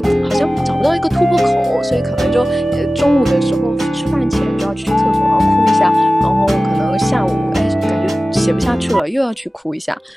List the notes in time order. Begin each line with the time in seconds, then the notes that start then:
0.03 F1 F3 C4 D4 G#4, kick, closed hi-hat
0.30 C4 D4 G#4 G#5, cross-stick, closed hi-hat
0.37 G5
0.56 F1, closed hi-hat
0.84 kick, closed hi-hat
1.10 C2 C3, kick, closed hi-hat
1.15 F5
1.37 C4 D4 G#4, cross-stick, closed hi-hat
1.64 closed hi-hat
1.69 E5
1.91 F1, kick, closed hi-hat
1.95 D5
2.18 E1 E3 B3 D4 G4, kick, cross-stick, closed hi-hat
2.45 closed hi-hat
2.72 E1, closed hi-hat
2.98 E3 D4, kick, closed hi-hat
3.03 C5
3.25 C2 C3, kick, cross-stick, closed hi-hat
3.52 closed hi-hat
3.79 E3 B3 D4, cross-stick, closed hi-hat
4.06 C2, kick, closed hi-hat
4.32 C2 C3 E3 A3 D4, kick, closed hi-hat
4.60 cross-stick, closed hi-hat
4.86 C2 E3 A3 D4 A5, closed hi-hat
5.13 kick, closed hi-hat
5.40 G2, kick, closed hi-hat
5.67 E3 A3 D4, cross-stick, closed hi-hat
5.94 closed hi-hat
6.20 C2, kick, closed hi-hat
6.47 C2 C3 E3 A3 D4 G5, kick, cross-stick, closed hi-hat
6.75 closed hi-hat
7.01 C2 E3 A3 D4, closed hi-hat
7.28 kick, closed hi-hat
7.54 G2 E5, kick, cross-stick, closed hi-hat
7.81 E3 A3 D4, closed hi-hat
8.08 cross-stick, closed hi-hat
8.35 C2 A3 E4 G4, kick, closed hi-hat
8.62 F2 F3, kick, closed hi-hat
8.89 B5, cross-stick, closed hi-hat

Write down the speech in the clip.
好像找不到一个突破口，所以可能就中午的时候吃饭前就要去厕所，然后哭一下，然后可能下午哎感觉写不下去了，又要去哭一下，